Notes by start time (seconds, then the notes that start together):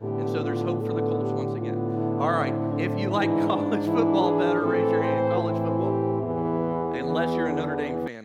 Already playing: A2
0.02 D3 B3 G4
0.42 F4
0.81 D3 B3 A4
1.20 G4
1.58 D3 B3 F4
1.94 E4
2.36 C4
2.71 D4
3.10 G#2 E3 D4 E4
3.49 D4
3.85 E3 D4 E4
4.23 G#4
4.61 A2 E3 C4 A4
5.01 C5
5.39 E3 C4 E4
5.81 G4
6.23 E2 E3 B3 G#4
7.05 E3
7.47 D3
7.90 E3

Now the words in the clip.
And so there's hope for the Colts once again. All right, if you like college football better, raise your hand. College football. Unless you're a Notre Dame fan,